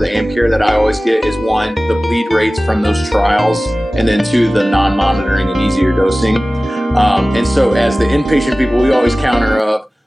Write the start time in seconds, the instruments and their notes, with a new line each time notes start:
Already playing: glass harmonica D4 G4 B4
0.14 analog synth bass G1, fm electric piano B3 D4 G4 B4
0.41 analog synth bass G1
0.68 analog synth bass G1, fm electric piano B3 D4 G4 B4, clean electric guitar G4
1.22 analog synth bass G1, fm electric piano B3 D4 G4 B4, clean electric guitar B4
1.50 analog synth bass F1
1.76 analog synth bass D#2, fm electric piano A#3 D#4 F4 A#4, glass harmonica D#4 F4 A#4, clean electric guitar A#4
2.04 clean electric guitar A#4
2.31 analog synth bass D#2, fm electric piano A#3 D#4 F4 A#4, clean electric guitar A4
2.57 analog synth bass D#2, clean electric guitar G4
2.85 analog synth bass D#2, fm electric piano A#3 D#4 F4 A#4, clean electric guitar F4
3.11 analog synth bass A#1, glass harmonica A#3 C5 D5 F5, clean electric guitar A#4
3.39 analog synth bass A#1, fm electric piano C4 D4 F4 A#4, clean electric guitar C5
3.65 analog synth bass A1
3.92 analog synth bass A1, fm electric piano C4 D4 F4 A#4
4.19 analog synth bass A#1, clean electric guitar D4, glass harmonica A#4 D5 F5 C6
4.47 fm electric piano C4 D4 F4 A#4
4.60 fm electric piano C4 D4 F4 A#4, clean electric guitar D4
4.74 analog synth bass A#1
5.01 analog synth bass A#1, fm electric piano C4 D4 F4 A#4, clean electric guitar C4
5.14 fm electric piano C4 D4 F4 A#4
5.28 analog synth bass A#1
5.55 analog synth bass A1, fm electric piano C4 D4 F4 G4, clean electric guitar C4
5.82 analog synth bass A#1
6.09 analog synth bass C2, fm electric piano A#3 C4 D#4 G4, glass harmonica D#5 G5
6.36 clean electric guitar A#3
6.63 fm electric piano A#3 C4 D#4 G4
6.76 fm electric piano A#3 C4 D#4 G4
6.90 analog synth bass C2
7.17 analog synth bass C2, clean electric guitar G3, fm electric piano A#3 C4 D#4 A4
7.31 fm electric piano A#3 C4 D#4 G4
7.44 analog synth bass C2
7.71 analog synth bass C2, fm electric piano A#3 C4 D#4 G4
7.98 analog synth bass C2
8.25 analog synth bass F1, fm electric piano A#3 C4 D#4 G4
8.52 analog synth bass G1, clean electric guitar D4, glass harmonica F5 D6
8.79 fm electric piano A#3 D4 F4 G4
8.93 fm electric piano A#3 D4 F4 G4, clean electric guitar D4
9.06 analog synth bass G1, clean electric guitar A#3
9.33 analog synth bass G1, fm electric piano A#3 D4 F4 G4, clean electric guitar C4
9.47 fm electric piano A#3 D4 F4 G4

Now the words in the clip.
the AmCare that I always get is one the bleed rates from those trials, and then two the non monitoring and easier dosing. Um, and so as the inpatient people, we always counter up.